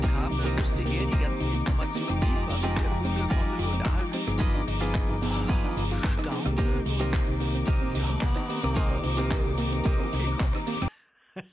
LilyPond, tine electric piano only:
\new Staff \with { instrumentName = "Tine electric piano" } { \time 4/4 \key c \minor \tempo 4 = 110 <ees bes c' g'>8. <ees bes c' g'>8. <ees bes c' g'>2 <ees bes c' g'>16 <f aes ees' g''>16~ | <f aes ees' g''>8. <f aes ees' g''>8. <f aes ees' g''>2 <f aes ees' g'>16 <f b ees' aes'>16~ | <f b ees' aes'>8. <f b ees' aes'>8. <f b ees' aes'>2 <f b ees' aes'>16 <ees bes c' g'>16~ | <ees bes c' g'>8. <ees bes c' g'>8. <ees bes c' g'>2 <ees bes c' g'>16 <ees bes c' g'>16~ |
<ees bes c' g'>8. <ees bes c' g'>8. <ees bes c' g'>2 <ees bes c' g'>16 <f aes ees' g''>16 | }